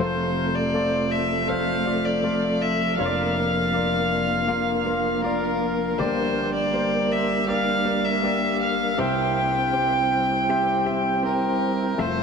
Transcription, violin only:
0.00 C5
0.55 D5
1.11 E5
1.48 F5
2.05 D5
2.62 E5
3.00 F5
5.25 A#4
5.99 C5
6.55 D5
7.12 E5
7.49 F5
8.05 E5
8.62 F5
8.99 G5
11.25 A#4
12.01 C5

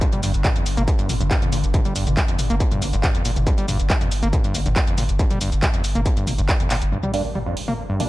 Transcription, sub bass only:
0.13 G1
0.23 G1
0.34 G1
0.56 G1
0.66 G1
0.77 G1
0.99 G1
1.09 G1
1.21 G1
1.42 G1
1.52 G1
1.64 G1
1.85 G1
1.96 G1
2.07 G1
2.28 G1
2.39 G1
2.50 G1
2.72 G1
2.82 G1
2.93 G1
3.15 G1
3.25 G1
3.36 G1
3.58 G1
3.68 G1
3.80 G1
4.01 G1
4.11 G1
4.23 G1
4.44 G1
4.55 G1
4.66 G1
4.88 G1
4.98 G1
5.09 G1
5.31 G1
5.41 G1
5.52 G1
5.74 G1
5.84 G1
5.95 G1
6.17 G1
6.27 G1
6.39 G1
6.60 G1
6.70 G1
6.82 G1

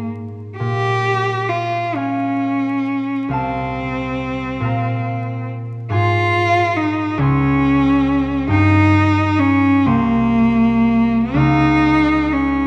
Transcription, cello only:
0.58 G4
1.49 F4
1.96 C#4
3.32 C4
5.92 F4
6.77 D#4
7.20 C#4
8.50 D#4
9.39 C#4
9.86 A#3
11.36 D#4
12.33 C#4

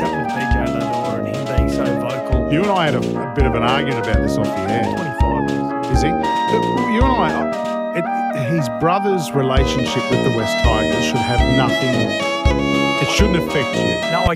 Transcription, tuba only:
Already playing: D#2
0.53 C#2
1.06 G#1
1.58 C#2
2.33 D#2
2.87 A#1
3.40 D#2
4.13 C#2
4.68 G#1
5.21 C#2
5.95 D#2
6.48 A#1
7.02 D#2
9.57 D#2
10.11 A#1
10.64 D#2
11.38 C#2
11.92 G#1
12.47 C#2
13.20 D#2
13.73 A#1

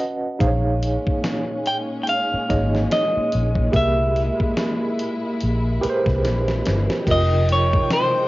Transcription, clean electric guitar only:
1.67 G5
2.03 G5
2.09 F5
2.93 D#5
3.76 E5
7.11 D#5
7.53 C#5
7.94 C5

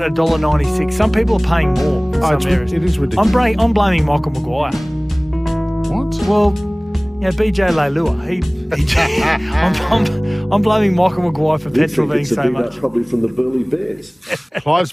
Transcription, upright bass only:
Already playing: B1
0.16 muted upright bass stroke
0.28 C2
1.02 B1
1.77 C#2
2.50 D#2
3.25 C2
3.99 C#2
4.73 B1
5.47 G#1
6.21 E2
6.95 B1
7.69 C#2
8.42 D#2
9.17 C2
9.91 G#1

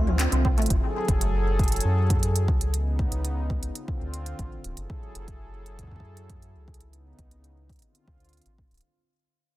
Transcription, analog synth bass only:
Already playing: D2
0.32 C2
0.58 A1
0.70 F#1
1.08 F#1
1.85 F#2
2.48 C#2
3.12 C#2
4.01 D2
4.39 A1
4.64 D1
4.77 F#1
5.15 F#1
5.91 F#2
6.55 C#2
7.19 C#2
8.08 D2
8.46 A1
8.71 D1

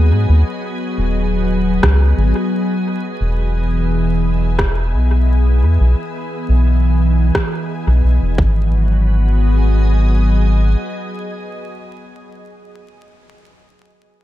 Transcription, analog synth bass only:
Already playing: D#2
0.11 G#2
0.29 D#2
0.98 D#1
1.83 C#2
2.17 G#1
3.21 E1
4.93 B1
5.62 E2
5.80 B1
6.49 B1
7.87 B1
8.04 B1
8.22 E1
8.38 G#1

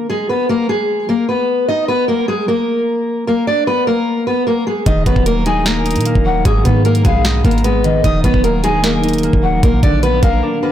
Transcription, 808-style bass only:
4.86 D#1
5.06 D#1
5.16 D#1
5.96 A#2
6.15 D#1
6.45 G#1
6.65 G#2
7.05 B1
7.45 G#1
8.04 D#1
8.24 D#1
8.34 D#1
9.33 D#1
9.63 A#1
9.83 A#1
10.23 A#1

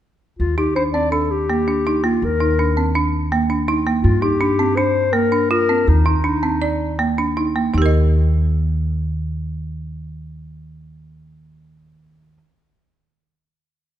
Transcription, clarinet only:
0.39 F4
0.58 G4
0.75 C5
0.93 D5
1.12 A4
1.31 G4
2.04 F4
2.25 A#4
4.03 F4
4.22 G4
4.77 C5
5.13 A#4
5.51 A#4
5.89 D#4

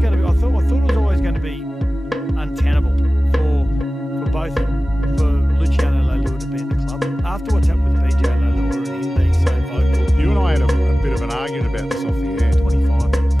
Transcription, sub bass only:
Already playing: C#2
0.28 C#2
1.20 G#1
2.60 C#2
3.65 G#1
4.57 G#1
4.87 G#1
5.18 C#2
6.10 G#1
7.50 C#2
8.55 G#1
9.16 E2
9.47 C#2
9.77 C#2
10.08 C#2
11.00 G#1
12.39 C#2

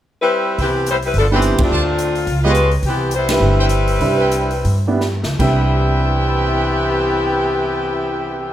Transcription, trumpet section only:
0.59 E4 B4 C5 G5
1.32 E4 B4 C5 G5
1.72 F4 C5 D5 A5
2.44 F4 B4 C#5 D#5
3.58 E4 B4 C5 G5
4.19 C4 E4 B4 G5
5.39 E4 B4 E5 G5

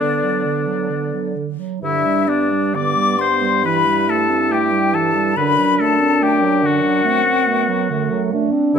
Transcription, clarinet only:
0.00 D3
0.24 F#3
0.45 D3
0.67 F#3
0.90 D3
1.14 F#3
1.36 D3
1.59 F#3
1.81 D3
2.05 G3
2.27 B3
2.50 G3
2.74 D3
2.96 G3
3.18 B3
3.41 G3
3.64 E3
3.85 G3
4.08 A3
4.29 C4
4.51 A3
4.72 G3
4.93 E3
5.14 G3
5.36 D3
5.58 F#3
5.79 A3
6.00 C4
6.21 A3
6.42 F#3
6.63 D3
6.83 F#3
7.04 A3
7.25 C4
7.46 A3
7.68 F#3
7.90 D3
8.11 F#3
8.32 A3
8.52 C4
8.74 D3

